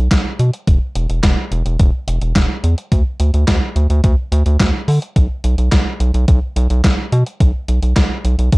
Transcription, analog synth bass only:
0.11 B1
0.39 B2
0.67 E1
0.95 E1
1.09 E1
1.23 E1
1.52 E1
1.66 E1
1.80 E1
2.08 E1
2.22 E1
2.36 E1
2.64 E2
2.92 D2
3.20 D2
3.34 D2
3.48 D2
3.76 D2
3.90 D2
4.04 D2
4.32 D2
4.46 D2
4.60 D2
4.88 D3
5.16 B1
5.44 B1
5.58 B1
5.72 B1
6.00 B1
6.14 B1
6.28 B1
6.56 B1
6.70 B1
6.84 B1
7.12 B2
7.40 B1
7.68 B1
7.82 B1
7.96 B1
8.24 B1
8.39 B1
8.53 B1

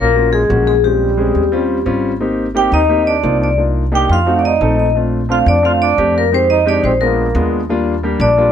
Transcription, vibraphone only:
0.00 A#4
0.33 G#4
0.67 G#4
0.84 G4
2.57 G5
2.74 D#5
3.07 D5
3.44 D5
3.95 G5
4.13 F5
4.39 D5
4.45 D#5
4.79 D#5
5.32 F5
5.48 D5
5.65 F5
5.82 D5
6.18 A#4
6.34 C5
6.50 D#5
6.68 D5
6.85 C5
7.01 A#4
8.21 D5

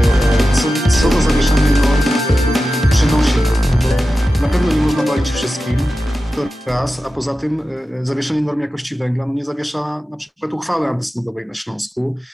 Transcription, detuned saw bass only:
0.04 G1
0.94 D1
1.48 G1
2.91 A1
3.63 E1
3.91 A1
4.35 A1
5.79 A1
6.69 E1
7.22 A1
8.30 E1

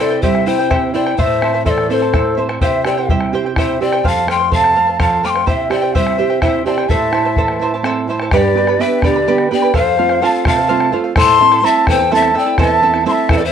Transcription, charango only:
0.00 E4 C5 E5 G5
0.11 E4 C5 G5
0.23 E4 G4 C5 E5 G5
0.46 E4 C5 E5 G5
0.59 E4 C5 G5
0.70 E4 G4 C5 E5 G5
0.94 E4 C5 E5 G5
1.06 E4 C5 G5
1.18 E4 A4 C5 E5 A5
1.42 E4 C5 E5 A5
1.54 E4 C5 A5
1.65 E4 A4 C5 E5 A5
1.89 E4 C5 E5 A5
2.02 E4 C5 A5
2.13 E4 A4 C5 E5 A5
2.37 E4 C5 E5 A5
2.49 E4 C5 A5
2.61 E4 G4 C5 E5 G5
2.85 E4 C5 E5 G5
2.98 E4 C5 G5
3.10 E4 G4 C5 E5 G5
3.33 E4 C5 E5 G5
3.46 E4 C5 G5
3.57 E4 G4 C5 E5 G5
3.81 E4 C5 E5 G5
3.93 E4 C5 G5
4.04 A4 C5 F5
4.28 A4 C5 F5
4.39 C5 F5
4.51 A4 C5 F5
4.76 A4 C5 F5
4.87 C5 F5
4.99 A4 C5 F5
5.23 A4 C5 F5
5.35 C5 F5
5.46 E4 G4 C5 E5 G5
5.70 E4 C5 E5 G5
5.82 E4 C5 G5
5.95 E4 G4 C5 E5 G5
6.18 E4 C5 E5 G5
6.30 E4 C5 G5
6.42 E4 G4 C5 E5 G5
6.66 E4 C5 E5 G5
6.78 E4 C5 G5
6.90 E4 A4 C5 E5 A5
7.13 E4 C5 E5 A5
7.25 E4 C5 A5
7.37 E4 A4 C5 E5 A5
7.61 E4 C5 E5 A5
7.74 E4 C5 A5
7.85 E4 A4 C5 E5 A5
8.09 E4 C5 E5 A5
8.22 E4 C5 A5
8.33 G4 B4 D5 G5 B5
8.57 B4 D5 G5 B5
8.68 B4 D5 B5
8.80 G4 B4 D5 G5 B5
9.03 B4 D5 G5 B5
9.16 B4 D5 B5
9.28 G4 B4 D5 G5 B5
9.51 B4 D5 G5 B5
9.62 B4 D5 B5
9.74 A4 C5 F5
9.97 A4 C5 F5
10.10 C5 F5
10.22 A4 C5 F5
10.46 A4 C5 F5
10.57 C5 F5
10.68 A4 C5 F5
10.92 A4 C5 F5
11.04 C5 F5
11.16 E4 A4 C5 E5 A5
11.40 E4 A4 E5 A5
11.52 E4 A4 A5
11.63 E4 A4 C5 E5 A5
11.87 E4 A4 E5 A5
12.00 E4 A4 A5
12.11 E4 A4 C5 E5 A5
12.34 E4 A4 E5 A5
12.46 E4 A4 A5
12.58 E4 A4 C5 E5 A5
12.82 E4 A4 E5 A5
12.94 E4 A4 A5
13.06 E4 A4 C5 E5 A5
13.29 E4 A4 E5 A5
13.41 E4 A4 A5

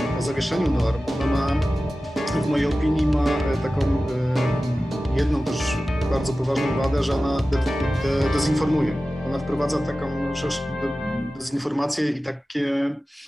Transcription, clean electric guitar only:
Already playing: D#4 A4 D5
1.20 D#4 A4 D5
1.48 D#4 A4 D#5
2.17 D#4 A4 D5
3.26 D#4 A4 D5
4.36 D#4 A4 D5
5.60 D#4 A4 D5
5.88 D#4 A4 D#5
6.56 D#4 A4 D5
7.67 D#4 A4 D5
8.21 D#4 A4
8.26 D5

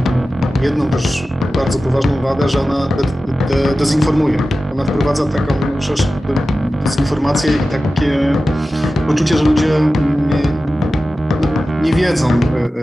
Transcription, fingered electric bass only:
0.06 F1
0.30 F1
0.55 F1
0.80 F1
1.04 F1
1.29 F1
1.54 F1
1.78 F1
2.04 F1
2.28 F1
2.53 F1
2.77 F1
3.03 F1
3.27 F1
3.53 F1
3.76 A1
4.02 G1
4.27 G1
4.50 G1
4.77 G1
5.01 G1
5.25 G1
5.50 G1
5.73 G1
5.99 G1
6.23 G1
6.49 G1
6.72 G1
6.98 G1
7.22 G1
7.48 G1
7.72 D2
7.97 D#2
8.22 D#2
8.47 D#2
8.71 D#2
8.96 D#2
9.20 D#2
9.45 D#2
9.68 D#2
9.95 D#2
10.18 D#2
10.44 D#2
10.67 D#2
10.93 D#2
11.18 D#2
11.43 D#2
11.67 D#2
11.92 D#2
12.16 D#2
12.42 D#2

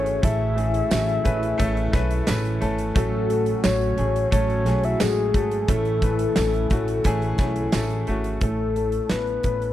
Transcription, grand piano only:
Already playing: A3 C#4 E4 F#4 G#4 A4
0.22 A2 A3 C#4 E4 A4
0.55 A3 C#4 E4 G#4
0.89 A3 C#4 E4 F#4
1.24 A3 C#4 E4 B4
1.58 A3 C#4 E4 A4
1.92 A3 C#4 E4 B4
2.27 A3 C#4 E4 B4
2.61 A3 C#4 E4 A4
2.94 A2 A3 C#4 F#4 A4
3.29 A3 C#4 F#4 A4
3.63 A3 C#4 F#4 A4
3.97 A3 C#4 F#4 G#4
4.31 A3 C#4 F#4 A4
4.66 A3 C#4 F#4 G#4
5.00 A3 C#4 F#4 A4
5.34 A3 C#4 F#4 A4
5.69 A2 A3 C#4 E4 A4
6.02 A3 C#4 E4 B4
6.36 A3 C#4 E4 A4
6.70 A3 C#4 E4 F#4
7.04 A3 C#4 E4 G#4
7.39 A3 C#4 E4 G#4
7.74 A3 C#4 E4 A4
8.07 A3 C#4 E4 F#4
8.41 A2 A3 C#4 E4 A4
8.75 A3 C#4 E4 A4
9.09 A3 C#4 E4 B4
9.44 A3 C#4 E4 B4

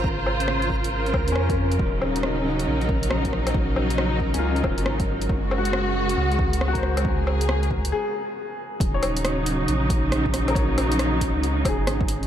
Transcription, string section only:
Already playing: C#3 F4 C5
1.79 F#3 D#4
5.30 G#3 F#4
7.05 G#4
8.80 C#3 F#3 D#4

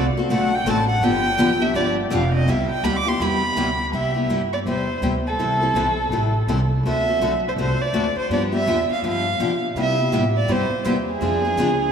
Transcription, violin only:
0.30 F#5
0.55 G5
0.69 A5
0.89 F#5
1.04 G5
1.62 E5
1.76 D5
2.14 F5
2.34 D#5
2.49 E5
2.70 G5
2.83 B5
2.97 D6
3.08 C6
3.21 B5
3.95 E5
4.53 D5
4.67 C5
5.27 A4
6.87 E5
7.48 C5
7.61 C5
7.82 D5
8.19 C5
8.33 D5
8.54 E5
8.92 F5
9.07 F5
9.81 E5
10.37 D5
10.52 C5
11.10 G#4

